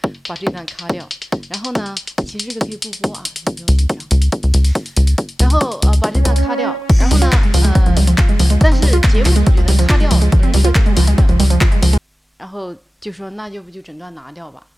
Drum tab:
CC |----------------|----------------|----------------|----------------|
HH |xxxxxxxxxxxxxxxx|xxxxxxxxxxxxxxxx|xxxxxxxxxxxxxxxx|xxxxxxxxxxxx----|
CP |----------------|----------------|----------------|----------------|
BD |o---o---o---o---|o---o---o---o---|o---o---o---o---|o---o---o-o-----|

CC |x---------------|----------------|----------------|
HH |xxoxxxoxxxoxxxox|xxoxxxoxxxoxxxox|xxoxxxoxxxoxxxox|
CP |----x-------x---|----x-x-----x---|----x-------x---|
BD |o---o---o---o---|o---o---o---o---|o---o---o---o---|